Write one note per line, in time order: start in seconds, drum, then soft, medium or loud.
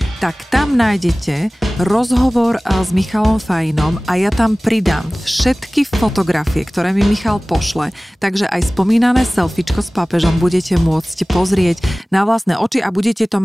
0.01 kick loud
0.01 crash medium
0.01 muted conga soft
0.16 closed hi-hat medium
0.29 closed hi-hat medium
0.43 closed hi-hat soft
0.55 kick loud
0.55 snare loud
0.55 high conga medium
0.70 closed hi-hat soft
0.81 open hi-hat medium
0.81 low conga medium
0.96 closed hi-hat soft
1.09 kick loud
1.09 closed hi-hat medium
1.09 muted conga medium
1.23 closed hi-hat medium
1.35 closed hi-hat medium
1.50 closed hi-hat soft
1.62 kick loud
1.62 snare loud
1.62 high conga medium
1.76 closed hi-hat medium
1.76 high conga medium
1.89 closed hi-hat medium
2.03 closed hi-hat medium
2.16 kick loud
2.16 closed hi-hat medium
2.16 muted conga medium
2.31 closed hi-hat medium
2.44 closed hi-hat medium
2.58 closed hi-hat medium
2.70 kick loud
2.70 snare loud
2.70 high conga medium
2.85 closed hi-hat soft
2.97 open hi-hat medium
2.97 muted conga soft
2.97 low conga medium
3.11 closed hi-hat soft
3.25 kick loud
3.25 closed hi-hat medium
3.25 muted conga medium
3.25 low conga medium
3.38 closed hi-hat medium
3.51 closed hi-hat medium
3.66 closed hi-hat soft
3.78 kick loud
3.78 snare loud
3.78 high conga medium
3.92 closed hi-hat soft
3.92 high conga medium
4.05 closed hi-hat medium
4.19 closed hi-hat medium
4.32 kick loud
4.32 closed hi-hat medium
4.32 muted conga medium
4.46 closed hi-hat medium
4.59 closed hi-hat medium
4.73 closed hi-hat soft
4.86 kick loud
4.86 snare loud
4.86 high conga medium
5.00 closed hi-hat soft
5.12 open hi-hat medium
5.12 low conga medium
5.27 closed hi-hat soft
5.39 kick loud
5.39 closed hi-hat medium
5.39 muted conga medium
5.53 closed hi-hat medium
5.67 closed hi-hat medium
5.81 closed hi-hat soft
5.92 kick loud
5.92 snare loud
5.92 high conga medium
6.07 closed hi-hat soft
6.07 high conga medium
6.20 closed hi-hat medium
6.34 closed hi-hat medium
6.47 kick loud
6.47 closed hi-hat medium
6.47 muted conga medium
6.62 closed hi-hat soft
6.75 closed hi-hat medium
6.88 closed hi-hat soft
7.01 kick loud
7.01 snare loud
7.01 high conga medium
7.15 closed hi-hat soft
7.28 closed hi-hat medium
7.28 muted conga soft
7.28 low conga medium
7.42 closed hi-hat soft
7.54 kick loud
7.54 closed hi-hat medium
7.54 muted conga medium
7.54 low conga medium
7.69 closed hi-hat medium
7.82 closed hi-hat medium
7.97 closed hi-hat soft
8.62 kick loud
8.62 closed hi-hat medium
8.62 muted conga medium
8.77 closed hi-hat soft
8.90 closed hi-hat medium
9.03 closed hi-hat soft
9.16 kick loud
9.16 snare loud
9.16 high conga medium
9.30 closed hi-hat soft
9.43 open hi-hat medium
9.43 muted conga soft
9.43 low conga medium
9.57 closed hi-hat soft
9.69 kick loud
9.69 closed hi-hat medium
9.69 muted conga medium
9.84 closed hi-hat medium
9.96 closed hi-hat medium
10.11 closed hi-hat soft
10.23 kick loud
10.23 snare loud
10.23 high conga medium
10.37 closed hi-hat soft
10.37 high conga medium
10.50 closed hi-hat medium
10.64 closed hi-hat medium
10.77 kick loud
10.77 closed hi-hat medium
10.77 muted conga medium
10.91 closed hi-hat soft
11.04 closed hi-hat medium
11.17 closed hi-hat medium
11.30 kick loud
11.30 snare loud
11.30 high conga medium
11.44 closed hi-hat medium
11.56 open hi-hat medium
11.56 low conga medium
11.71 closed hi-hat soft
11.84 kick loud
11.84 closed hi-hat medium
11.84 muted conga medium
11.84 low conga medium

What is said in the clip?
tak tam nájdete rozhovor s Michalom Fajnom a ja tam pridám všetky fotografie, ktoré mi Michal pošle. Takže aj spomínané selfiečko s pápežom budete môcť pozrieť na vlastné oči a budete to